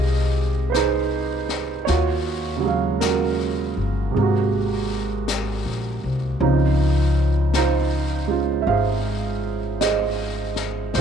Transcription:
Already playing: upright bass C2, grand piano D#3 F3 G#3 F4 G4 G#4 C5 D#5 F5
0.70 grand piano B4 C5
0.74 grand piano D#4 G#4, brush sweep, snare, hi-hat pedal
1.49 snare
1.85 upright bass D#2, grand piano C#5, brush sweep, snare
1.89 grand piano F4 F#4
2.57 grand piano C#3 F#3
2.64 grand piano G#3 F5
3.00 grand piano C#4 F#4 A#4, brush sweep, snare, hi-hat pedal
3.77 upright bass G1
4.11 grand piano C3 G#3, brush sweep
4.17 upright bass G#1, grand piano A#3
4.23 grand piano F#4
5.28 brush sweep, snare, hi-hat pedal
5.66 upright bass A#1
6.04 upright bass C2
6.40 upright bass C#2, grand piano C#3 F3 C4 D#4, brush sweep
7.54 grand piano D#4 F4 C5, brush sweep, snare, hi-hat pedal
8.28 grand piano G#3 C#4 F4
8.62 grand piano E5
8.67 upright bass G#1, grand piano G#4 C5 F5, brush sweep
9.81 grand piano G#4 C5 D#5, brush sweep, snare, hi-hat pedal
10.56 snare
10.94 upright bass A#1, grand piano C5, brush sweep, snare

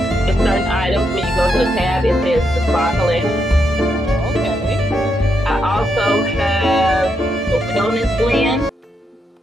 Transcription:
Already playing: violin E5
0.11 upright bass F1, violin F5
0.38 upright piano A3 C4 F4, violin E5
0.52 violin F5
0.67 upright bass C2
0.94 upright piano A3 C4 F4, violin E5
1.09 violin F5
1.23 upright bass F1, violin A5
1.49 upright piano A3, violin G#5
1.54 upright piano C4 F4
1.66 violin A5
1.80 upright bass C2
2.08 upright piano A3 C4 F4, violin C5
2.22 violin D5
2.35 upright bass D2, violin F5
2.63 violin E5
2.67 upright piano A3 D4 F4
2.78 violin F5
2.84 violin E5 F5
2.91 upright bass A1, violin D5
3.20 upright piano A3 D4, violin D5
3.24 upright piano G#4
3.51 upright bass D2
3.79 upright piano A3 D4 F4
4.07 upright bass A1, violin C#5
4.21 violin D5
4.34 upright piano A3 D4 F4, violin E5
4.64 upright bass G1, violin E5
4.79 violin D5
4.90 upright piano A#3 D4 G4, violin C#5
5.20 upright bass G1, violin D5
5.49 upright piano A#3 D4 G4, violin A#4
5.66 violin A#4
5.76 upright bass A1, violin D5
6.05 upright piano A3 C#4 E4
6.33 upright bass E2, violin C#5
6.48 violin D5
6.61 upright piano A3 C#4 E4, violin C#5
6.88 upright bass D2, violin D5
7.04 violin E5
7.18 upright piano A3 D4 F4, violin D5
7.47 upright bass A1
7.61 violin F5
7.74 upright piano A3 D4 F4
7.90 violin F5
8.03 upright bass A1, violin E5
8.18 violin D5
8.27 upright piano A3, violin C#5 D5
8.32 upright piano C#4 E4
8.44 violin A#4
8.59 upright bass E2, violin C#5

